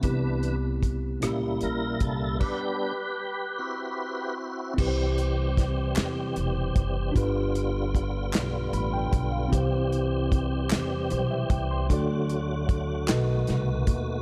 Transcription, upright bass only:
\new Staff \with { instrumentName = "Upright bass" } { \clef bass \time 6/8 \key c \lydian \tempo 4. = 51 c,4. cis,8 ais,,8 c,8 | r2. | c,4. e,8 e,,8 fis,,8 | g,,4. b,,8 a,,8 b,,8 |
c,4. e,8 b,,8 c,8 | d,4. b,,8 c,8 dis,8 | }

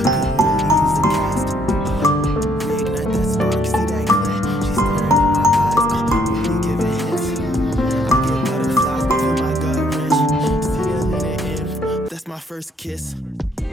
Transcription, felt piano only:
\new Staff \with { instrumentName = "Felt piano" } { \time 6/8 \key g \minor \tempo 4. = 59 c8 g8 ees'8 g8 c'8 g8 | d8 a8 a'8 a8 <fis' d''>8 <a a''>8 | g,8 d8 g8 d'4 bes8 | a,8 f8 a8 f'4 c'8 |
c8 g8 c'8 g'4 ees'8 | d8 a8 fis'8 d''4 a'8 | }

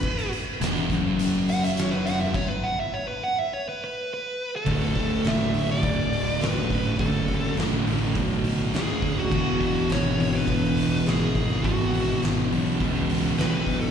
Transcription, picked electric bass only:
\new Staff \with { instrumentName = "Picked electric bass" } { \clef bass \time 4/4 \key d \lydian \tempo 4 = 103 r4 e,,8 fis,,2~ fis,,8 | r1 | d,,4 fis,,4 d,,4 fis,,4 | fis,,4 fis,,8 a,,8 b,,4 d,4 |
e,,4 gis,,4 e,,4 gis,,4 | gis,,4 gis,,8 b,,8 cis,4 b,,4 | }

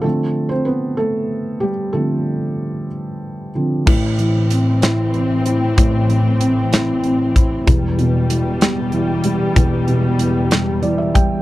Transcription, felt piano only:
<<
  \new Staff \with { instrumentName = "Felt piano" } { \time 6/8 \key a \minor \tempo 4. = 63 <a a'>8. <c' c''>16 <b b'>8 <a a'>4 <g g'>8 | <a a'>2~ <a a'>8 r8 | r2. | r2. |
r2. | r2 d''16 e''16 g''8 | }
  \new Staff \with { instrumentName = "Felt piano" } { \clef bass \time 6/8 \key a \minor <d f c'>2. | <d f c'>4. r4 <d f c'>8 | <a,, a,>8 e8 c'8 e'8 c'8 e'8 | <a,, a,>8 e8 c'8 e'8 c'8 e'8 |
<e,, e,>8 b,8 e8 g8 e8 g8 | <e,, e,>8 b,8 e8 g8 e8 g8 | }
>>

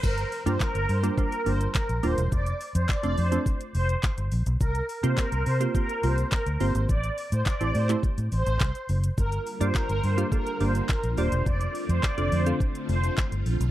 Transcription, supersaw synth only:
\new Staff \with { instrumentName = "Supersaw synth" } { \time 4/4 \key g \dorian \tempo 4 = 105 bes'16 r8 c''16 bes'8 c''16 r16 bes'8 c''16 r16 bes'16 r16 c''16 r16 | d''16 r8 c''16 d''8 c''16 r8. c''16 r4 r16 | bes'16 r8 c''16 bes'8 c''16 r16 bes'8 c''16 r16 bes'16 r16 c''16 r16 | d''16 r8 c''16 d''8 c''16 r8. c''8. r8. |
bes'16 r8 c''16 bes'8 c''16 r16 bes'8 c''16 r16 bes'16 r16 c''16 r16 | d''16 r8 c''16 d''8 c''16 r8. c''16 r4 r16 | }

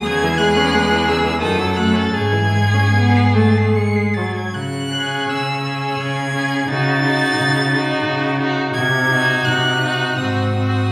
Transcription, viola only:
\new Staff \with { instrumentName = "Viola" } { \time 3/4 \key cis \minor \tempo 4 = 85 cis16 e16 gis16 cis'16 gis16 e16 cis16 e16 dis16 fis16 a16 cis'16 | cis16 e16 gis16 cis'16 b8 a8 gis8 fis8 | r8 cis'4 cis'4 cis'8 | dis'8 dis'4 dis'4 dis'8 |
r8 dis'4 dis'8 bis8 bis8 | }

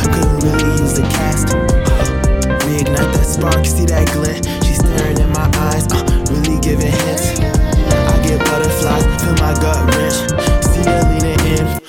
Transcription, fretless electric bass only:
\new Staff \with { instrumentName = "Fretless electric bass" } { \clef bass \time 4/4 \key bes \major \tempo 4 = 61 ees,2~ ees,8 ees,4 ees,8 | f,2 f,8 f,4 a,,8 | bes,,8. bes,,8. bes,,8 bes,,4 g,,8 d,8 | }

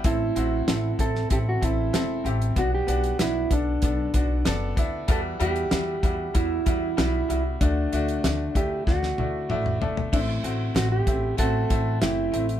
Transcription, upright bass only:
\new Staff \with { instrumentName = "Upright bass" } { \clef bass \time 4/4 \key a \dorian \tempo 4 = 95 a,,8 a,,8 a,,8 a,,8 a,,8 a,,8 e,,8 a,,8 | b,,8 b,,8 b,,8 b,,8 b,,8 b,,8 fis,,8 d,8 | e,8 e,8 e,8 e,8 e,8 e,8 b,,8 c,8 | d,8 d,8 d,8 d,8 d,8 d,8 a,,8 g,,8 |
a,,8 a,,8 a,,8 a,,8 a,,8 a,,8 fis,,8 a,,8 | }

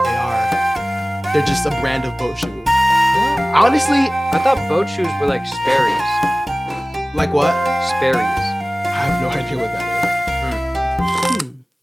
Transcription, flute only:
\new Staff \with { instrumentName = "Flute" } { \time 4/4 \key f \minor \tempo 4 = 126 aes''8 g''4 f''4 g''4 f''8~ | f''8 r4 bes''4. f''8 g''8 | aes''8 g''4 f''4 g''4 bes''8~ | bes''8 aes''4 g''4 r8 e''8 f''8~ |
f''8 aes''8 g''4 f''2 | f''2 e''4 c'''4 | }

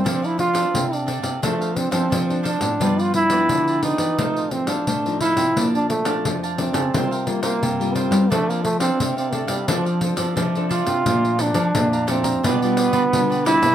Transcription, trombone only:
\new Staff \with { instrumentName = "Trombone" } { \time 4/4 \key f \major \tempo 4 = 87 c'16 e'16 f'8. d'16 r8 a8 c'16 c'8. d'8~ | d'16 f'16 e'4 ees'4 c'16 d'8. e'8~ | e'16 d'16 a8 r8 c'4 bes16 bes8. c'8 | a16 bes16 a16 c'8 c'16 a16 g16 f4 r8 f'8~ |
\key bes \major f'8 d'4 c'8 b4. e'8 | }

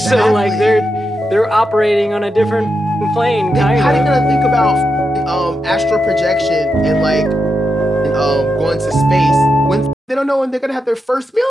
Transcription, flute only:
\new Staff \with { instrumentName = "Flute" } { \time 3/4 \key cis \minor \tempo 4 = 55 fis''4 e''4 gis''4 | fis''2 e''4 | dis''8 bis'4. a''8 r8 | }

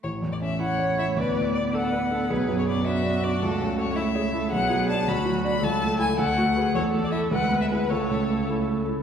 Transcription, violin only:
\new Staff \with { instrumentName = "Violin" } { \time 6/8 \key a \major \tempo 4. = 107 cis''8. d''16 e''8 fis''4 e''8 | b'4 d''8 fis''4. | b'8. cis''16 d''8 e''4 d''8 | a'4 cis''8 e''4. |
fis''4 a''8 b''4 b''8 | a''4 gis''8 fis''4. | cis''8. d''16 e''8 fis''8. e''16 b'8 | cis''4. r4. | }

